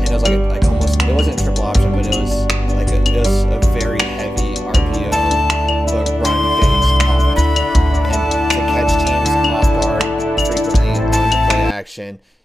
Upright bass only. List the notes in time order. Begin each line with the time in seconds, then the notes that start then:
Already playing: G1
0.62 D2
1.37 G1
1.75 G1
4.74 D2
6.62 C2
7.37 D2
7.75 D2
10.74 A1